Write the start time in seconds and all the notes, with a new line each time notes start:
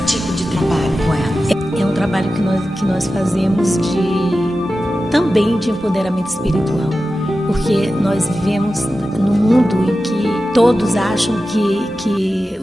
Already playing: F3 A3 C4 D4 C5 A5 D6
0.46 B1
0.55 D#3 G3
0.60 C2 A#3 D4 G4 G5 D#6
0.65 D4
0.99 A4
1.36 G4
1.71 A#1 A#4
2.83 C2
3.20 A1
3.52 F3 A3
3.56 A#1 C4 F4 C5 A5 D6
3.62 D4
3.95 G4
4.32 F4
4.68 A#1 A4
6.39 B1
6.48 D#3 G3
6.52 C2 A#3 D4 G4 G5 D#6
6.58 D4
6.91 A4
7.28 G4
7.64 A#1 A#4
8.75 C2
9.12 A1
9.44 F3 A#3
9.49 A#1 C4 A4 C5 A5 D6
9.54 D4
9.88 A#4
10.25 A4
10.60 A#1 F4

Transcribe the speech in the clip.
tipo de trabalho com elas? É, é um trabalho que nós, que nós fazemos de também de empoderamento espiritual porque nós vivemos num mundo em que todos acham que, que